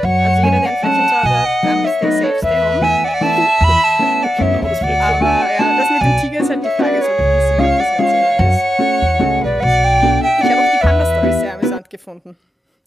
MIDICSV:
0, 0, Header, 1, 5, 480
1, 0, Start_track
1, 0, Key_signature, 3, "minor"
1, 0, Tempo, 397614
1, 43, Time_signature, 3, 2, 24, 8
1, 9162, Tempo, 403226
1, 14150, End_track
2, 0, Start_track
2, 0, Title_t, "Recorder"
2, 0, Program_c, 0, 74
2, 53, Note_on_c, 0, 78, 89
2, 526, Note_on_c, 0, 80, 80
2, 545, Note_off_c, 0, 78, 0
2, 792, Note_on_c, 0, 78, 76
2, 810, Note_off_c, 0, 80, 0
2, 1006, Note_on_c, 0, 81, 97
2, 1024, Note_off_c, 0, 78, 0
2, 1509, Note_on_c, 0, 80, 94
2, 1527, Note_off_c, 0, 81, 0
2, 1755, Note_on_c, 0, 78, 90
2, 1773, Note_off_c, 0, 80, 0
2, 2228, Note_on_c, 0, 76, 89
2, 2246, Note_off_c, 0, 78, 0
2, 2446, Note_on_c, 0, 75, 89
2, 2464, Note_off_c, 0, 76, 0
2, 2699, Note_on_c, 0, 73, 79
2, 2718, Note_off_c, 0, 75, 0
2, 2922, Note_off_c, 0, 73, 0
2, 2934, Note_on_c, 0, 76, 113
2, 3409, Note_on_c, 0, 80, 94
2, 3427, Note_off_c, 0, 76, 0
2, 3674, Note_on_c, 0, 78, 84
2, 3692, Note_off_c, 0, 80, 0
2, 3723, Note_on_c, 0, 80, 76
2, 3741, Note_off_c, 0, 78, 0
2, 3792, Note_on_c, 0, 78, 77
2, 3810, Note_off_c, 0, 80, 0
2, 3895, Note_on_c, 0, 81, 103
2, 3913, Note_off_c, 0, 78, 0
2, 4395, Note_on_c, 0, 83, 117
2, 4413, Note_off_c, 0, 81, 0
2, 4633, Note_on_c, 0, 81, 96
2, 4651, Note_off_c, 0, 83, 0
2, 5120, Note_on_c, 0, 78, 77
2, 5138, Note_off_c, 0, 81, 0
2, 5333, Note_on_c, 0, 76, 88
2, 5351, Note_off_c, 0, 78, 0
2, 5589, Note_off_c, 0, 76, 0
2, 5596, Note_on_c, 0, 76, 77
2, 5824, Note_on_c, 0, 78, 97
2, 5842, Note_off_c, 0, 76, 0
2, 6299, Note_on_c, 0, 80, 89
2, 6318, Note_off_c, 0, 78, 0
2, 6543, Note_on_c, 0, 78, 83
2, 6561, Note_off_c, 0, 80, 0
2, 6748, Note_on_c, 0, 81, 91
2, 6766, Note_off_c, 0, 78, 0
2, 7246, Note_on_c, 0, 80, 85
2, 7264, Note_off_c, 0, 81, 0
2, 7508, Note_off_c, 0, 80, 0
2, 8018, Note_on_c, 0, 76, 81
2, 8230, Note_on_c, 0, 74, 92
2, 8248, Note_off_c, 0, 76, 0
2, 8466, Note_on_c, 0, 73, 84
2, 8484, Note_off_c, 0, 74, 0
2, 9165, Note_on_c, 0, 77, 102
2, 9183, Note_off_c, 0, 73, 0
2, 9415, Note_on_c, 0, 78, 95
2, 9433, Note_off_c, 0, 77, 0
2, 9632, Note_on_c, 0, 77, 100
2, 9650, Note_off_c, 0, 78, 0
2, 10113, Note_on_c, 0, 78, 96
2, 10131, Note_off_c, 0, 77, 0
2, 11349, Note_off_c, 0, 78, 0
2, 11375, Note_on_c, 0, 74, 82
2, 11560, Note_on_c, 0, 78, 123
2, 11578, Note_off_c, 0, 74, 0
2, 11845, Note_on_c, 0, 79, 116
2, 11863, Note_off_c, 0, 78, 0
2, 12308, Note_off_c, 0, 79, 0
2, 12315, Note_on_c, 0, 79, 92
2, 12538, Note_on_c, 0, 78, 113
2, 12556, Note_off_c, 0, 79, 0
2, 12998, Note_on_c, 0, 76, 92
2, 13016, Note_off_c, 0, 78, 0
2, 13736, Note_off_c, 0, 76, 0
2, 14150, End_track
3, 0, Start_track
3, 0, Title_t, "Violin"
3, 0, Program_c, 1, 40
3, 54, Note_on_c, 1, 73, 80
3, 535, Note_off_c, 1, 73, 0
3, 535, Note_on_c, 1, 73, 67
3, 802, Note_on_c, 1, 74, 59
3, 820, Note_off_c, 1, 73, 0
3, 1013, Note_on_c, 1, 78, 74
3, 1031, Note_off_c, 1, 74, 0
3, 1516, Note_on_c, 1, 75, 90
3, 1534, Note_off_c, 1, 78, 0
3, 1776, Note_off_c, 1, 75, 0
3, 1776, Note_on_c, 1, 75, 78
3, 2253, Note_on_c, 1, 73, 64
3, 2271, Note_off_c, 1, 75, 0
3, 2460, Note_on_c, 1, 71, 66
3, 2478, Note_off_c, 1, 73, 0
3, 2718, Note_on_c, 1, 69, 69
3, 2736, Note_off_c, 1, 71, 0
3, 2929, Note_off_c, 1, 69, 0
3, 2936, Note_on_c, 1, 71, 87
3, 3427, Note_on_c, 1, 76, 86
3, 3446, Note_off_c, 1, 71, 0
3, 3676, Note_on_c, 1, 74, 66
3, 3694, Note_off_c, 1, 76, 0
3, 3707, Note_on_c, 1, 76, 53
3, 3725, Note_off_c, 1, 74, 0
3, 3769, Note_on_c, 1, 74, 82
3, 3787, Note_off_c, 1, 76, 0
3, 3901, Note_on_c, 1, 76, 90
3, 3919, Note_off_c, 1, 74, 0
3, 4373, Note_off_c, 1, 76, 0
3, 4373, Note_on_c, 1, 76, 110
3, 4640, Note_off_c, 1, 76, 0
3, 4640, Note_on_c, 1, 76, 84
3, 5103, Note_on_c, 1, 74, 64
3, 5121, Note_off_c, 1, 76, 0
3, 5340, Note_on_c, 1, 73, 64
3, 5358, Note_off_c, 1, 74, 0
3, 5592, Note_off_c, 1, 73, 0
3, 5612, Note_on_c, 1, 73, 68
3, 5836, Note_on_c, 1, 74, 78
3, 5855, Note_off_c, 1, 73, 0
3, 6319, Note_off_c, 1, 74, 0
3, 6319, Note_on_c, 1, 74, 66
3, 6565, Note_off_c, 1, 74, 0
3, 6565, Note_on_c, 1, 74, 69
3, 6774, Note_on_c, 1, 78, 71
3, 6793, Note_off_c, 1, 74, 0
3, 7259, Note_on_c, 1, 74, 87
3, 7277, Note_off_c, 1, 78, 0
3, 7514, Note_off_c, 1, 74, 0
3, 7999, Note_on_c, 1, 73, 63
3, 8220, Note_on_c, 1, 71, 72
3, 8238, Note_off_c, 1, 73, 0
3, 8490, Note_on_c, 1, 68, 74
3, 8508, Note_off_c, 1, 71, 0
3, 9183, Note_on_c, 1, 73, 82
3, 9201, Note_off_c, 1, 68, 0
3, 9412, Note_on_c, 1, 74, 73
3, 9430, Note_off_c, 1, 73, 0
3, 9637, Note_on_c, 1, 73, 81
3, 9654, Note_off_c, 1, 74, 0
3, 10125, Note_off_c, 1, 73, 0
3, 10125, Note_on_c, 1, 73, 92
3, 11350, Note_off_c, 1, 73, 0
3, 11358, Note_on_c, 1, 71, 74
3, 11590, Note_on_c, 1, 74, 99
3, 11608, Note_off_c, 1, 71, 0
3, 11835, Note_off_c, 1, 74, 0
3, 11835, Note_on_c, 1, 74, 85
3, 12299, Note_off_c, 1, 74, 0
3, 12306, Note_on_c, 1, 76, 73
3, 12522, Note_on_c, 1, 74, 86
3, 12540, Note_off_c, 1, 76, 0
3, 13013, Note_on_c, 1, 71, 85
3, 13031, Note_off_c, 1, 74, 0
3, 13744, Note_off_c, 1, 71, 0
3, 14150, End_track
4, 0, Start_track
4, 0, Title_t, "Hollow-body jazz guitar"
4, 0, Program_c, 2, 26
4, 519, Note_on_c, 2, 54, 53
4, 524, Note_on_c, 2, 56, 46
4, 535, Note_on_c, 2, 57, 46
4, 542, Note_on_c, 2, 61, 48
4, 785, Note_off_c, 2, 56, 0
4, 787, Note_off_c, 2, 54, 0
4, 794, Note_off_c, 2, 57, 0
4, 795, Note_off_c, 2, 61, 0
4, 1005, Note_on_c, 2, 54, 57
4, 1010, Note_on_c, 2, 56, 51
4, 1017, Note_on_c, 2, 57, 53
4, 1029, Note_on_c, 2, 61, 57
4, 1271, Note_off_c, 2, 54, 0
4, 1275, Note_off_c, 2, 56, 0
4, 1276, Note_off_c, 2, 57, 0
4, 1278, Note_off_c, 2, 61, 0
4, 1966, Note_on_c, 2, 54, 54
4, 1976, Note_on_c, 2, 57, 43
4, 1983, Note_on_c, 2, 63, 58
4, 1986, Note_on_c, 2, 59, 44
4, 2231, Note_off_c, 2, 54, 0
4, 2231, Note_off_c, 2, 57, 0
4, 2232, Note_off_c, 2, 59, 0
4, 2236, Note_off_c, 2, 63, 0
4, 2441, Note_on_c, 2, 54, 67
4, 2449, Note_on_c, 2, 57, 59
4, 2453, Note_on_c, 2, 63, 67
4, 2460, Note_on_c, 2, 59, 49
4, 2704, Note_off_c, 2, 54, 0
4, 2704, Note_off_c, 2, 57, 0
4, 2708, Note_off_c, 2, 59, 0
4, 2709, Note_off_c, 2, 63, 0
4, 3395, Note_on_c, 2, 52, 56
4, 3401, Note_on_c, 2, 57, 42
4, 3408, Note_on_c, 2, 64, 57
4, 3412, Note_on_c, 2, 59, 46
4, 3653, Note_off_c, 2, 52, 0
4, 3653, Note_off_c, 2, 57, 0
4, 3654, Note_off_c, 2, 59, 0
4, 3657, Note_off_c, 2, 64, 0
4, 3874, Note_on_c, 2, 52, 73
4, 3875, Note_on_c, 2, 57, 59
4, 3885, Note_on_c, 2, 64, 69
4, 3895, Note_on_c, 2, 59, 58
4, 4130, Note_off_c, 2, 52, 0
4, 4134, Note_off_c, 2, 57, 0
4, 4135, Note_off_c, 2, 64, 0
4, 4136, Note_off_c, 2, 59, 0
4, 4818, Note_on_c, 2, 57, 46
4, 4826, Note_on_c, 2, 61, 50
4, 4832, Note_on_c, 2, 59, 52
4, 4842, Note_on_c, 2, 64, 52
4, 5084, Note_off_c, 2, 57, 0
4, 5090, Note_off_c, 2, 59, 0
4, 5090, Note_off_c, 2, 61, 0
4, 5091, Note_off_c, 2, 64, 0
4, 5293, Note_on_c, 2, 57, 58
4, 5301, Note_on_c, 2, 61, 62
4, 5305, Note_on_c, 2, 59, 54
4, 5312, Note_on_c, 2, 64, 66
4, 5569, Note_off_c, 2, 57, 0
4, 5573, Note_off_c, 2, 59, 0
4, 5574, Note_off_c, 2, 61, 0
4, 5579, Note_off_c, 2, 64, 0
4, 6286, Note_on_c, 2, 57, 54
4, 6296, Note_on_c, 2, 62, 48
4, 6300, Note_on_c, 2, 59, 43
4, 6302, Note_on_c, 2, 66, 60
4, 6548, Note_off_c, 2, 57, 0
4, 6553, Note_off_c, 2, 59, 0
4, 6554, Note_off_c, 2, 62, 0
4, 6556, Note_off_c, 2, 66, 0
4, 6750, Note_on_c, 2, 57, 63
4, 6757, Note_on_c, 2, 59, 51
4, 6761, Note_on_c, 2, 62, 67
4, 6768, Note_on_c, 2, 66, 62
4, 7022, Note_off_c, 2, 57, 0
4, 7022, Note_off_c, 2, 59, 0
4, 7027, Note_off_c, 2, 62, 0
4, 7028, Note_off_c, 2, 66, 0
4, 7722, Note_on_c, 2, 61, 60
4, 7726, Note_on_c, 2, 59, 61
4, 7729, Note_on_c, 2, 62, 58
4, 7733, Note_on_c, 2, 66, 62
4, 7982, Note_off_c, 2, 59, 0
4, 7984, Note_off_c, 2, 61, 0
4, 7987, Note_off_c, 2, 66, 0
4, 7988, Note_off_c, 2, 62, 0
4, 8193, Note_on_c, 2, 59, 63
4, 8199, Note_on_c, 2, 61, 54
4, 8203, Note_on_c, 2, 62, 45
4, 8208, Note_on_c, 2, 66, 71
4, 8456, Note_off_c, 2, 59, 0
4, 8459, Note_off_c, 2, 62, 0
4, 8460, Note_off_c, 2, 61, 0
4, 8463, Note_off_c, 2, 66, 0
4, 9155, Note_on_c, 2, 56, 60
4, 9164, Note_on_c, 2, 61, 56
4, 9172, Note_on_c, 2, 65, 48
4, 9175, Note_on_c, 2, 68, 59
4, 9416, Note_off_c, 2, 56, 0
4, 9421, Note_off_c, 2, 61, 0
4, 9423, Note_off_c, 2, 65, 0
4, 9426, Note_off_c, 2, 68, 0
4, 9636, Note_on_c, 2, 56, 67
4, 9644, Note_on_c, 2, 61, 45
4, 9645, Note_on_c, 2, 65, 55
4, 9650, Note_on_c, 2, 68, 63
4, 9899, Note_off_c, 2, 56, 0
4, 9899, Note_off_c, 2, 61, 0
4, 9903, Note_off_c, 2, 68, 0
4, 9904, Note_off_c, 2, 65, 0
4, 10588, Note_on_c, 2, 57, 45
4, 10598, Note_on_c, 2, 61, 47
4, 10598, Note_on_c, 2, 66, 43
4, 10608, Note_on_c, 2, 69, 44
4, 10857, Note_off_c, 2, 57, 0
4, 10857, Note_off_c, 2, 66, 0
4, 10858, Note_off_c, 2, 69, 0
4, 10859, Note_off_c, 2, 61, 0
4, 11071, Note_on_c, 2, 57, 66
4, 11078, Note_on_c, 2, 61, 64
4, 11087, Note_on_c, 2, 66, 67
4, 11089, Note_on_c, 2, 69, 76
4, 11347, Note_off_c, 2, 57, 0
4, 11347, Note_off_c, 2, 61, 0
4, 11348, Note_off_c, 2, 66, 0
4, 11354, Note_off_c, 2, 69, 0
4, 12064, Note_on_c, 2, 59, 58
4, 12073, Note_on_c, 2, 62, 53
4, 12077, Note_on_c, 2, 69, 67
4, 12082, Note_on_c, 2, 66, 46
4, 12324, Note_off_c, 2, 59, 0
4, 12324, Note_off_c, 2, 62, 0
4, 12325, Note_off_c, 2, 66, 0
4, 12328, Note_off_c, 2, 69, 0
4, 12545, Note_on_c, 2, 59, 62
4, 12555, Note_on_c, 2, 66, 63
4, 12556, Note_on_c, 2, 62, 53
4, 12564, Note_on_c, 2, 69, 64
4, 12802, Note_off_c, 2, 59, 0
4, 12803, Note_off_c, 2, 62, 0
4, 12806, Note_off_c, 2, 66, 0
4, 12808, Note_off_c, 2, 69, 0
4, 13493, Note_on_c, 2, 59, 53
4, 13504, Note_on_c, 2, 64, 55
4, 13505, Note_on_c, 2, 67, 58
4, 13512, Note_on_c, 2, 71, 59
4, 13748, Note_off_c, 2, 59, 0
4, 13749, Note_off_c, 2, 64, 0
4, 13752, Note_off_c, 2, 67, 0
4, 13756, Note_off_c, 2, 71, 0
4, 13965, Note_on_c, 2, 59, 77
4, 13970, Note_on_c, 2, 64, 78
4, 13972, Note_on_c, 2, 67, 58
4, 13981, Note_on_c, 2, 71, 90
4, 14150, Note_off_c, 2, 59, 0
4, 14150, Note_off_c, 2, 64, 0
4, 14150, Note_off_c, 2, 67, 0
4, 14150, Note_off_c, 2, 71, 0
4, 14150, End_track
5, 0, Start_track
5, 0, Title_t, "Upright bass"
5, 0, Program_c, 3, 32
5, 36, Note_on_c, 3, 42, 95
5, 670, Note_off_c, 3, 42, 0
5, 1489, Note_on_c, 3, 35, 87
5, 1659, Note_off_c, 3, 35, 0
5, 2925, Note_on_c, 3, 40, 83
5, 3540, Note_off_c, 3, 40, 0
5, 4354, Note_on_c, 3, 40, 105
5, 4520, Note_off_c, 3, 40, 0
5, 5313, Note_on_c, 3, 42, 71
5, 5553, Note_off_c, 3, 42, 0
5, 5576, Note_on_c, 3, 40, 76
5, 5781, Note_off_c, 3, 40, 0
5, 5807, Note_on_c, 3, 38, 78
5, 6436, Note_off_c, 3, 38, 0
5, 7256, Note_on_c, 3, 35, 104
5, 7423, Note_off_c, 3, 35, 0
5, 8677, Note_on_c, 3, 37, 88
5, 9305, Note_off_c, 3, 37, 0
5, 10115, Note_on_c, 3, 42, 109
5, 10284, Note_off_c, 3, 42, 0
5, 10860, Note_on_c, 3, 40, 78
5, 11065, Note_off_c, 3, 40, 0
5, 11093, Note_on_c, 3, 37, 74
5, 11329, Note_off_c, 3, 37, 0
5, 11364, Note_on_c, 3, 35, 65
5, 11562, Note_off_c, 3, 35, 0
5, 11583, Note_on_c, 3, 35, 98
5, 12208, Note_off_c, 3, 35, 0
5, 13026, Note_on_c, 3, 40, 97
5, 13638, Note_off_c, 3, 40, 0
5, 14150, End_track
0, 0, End_of_file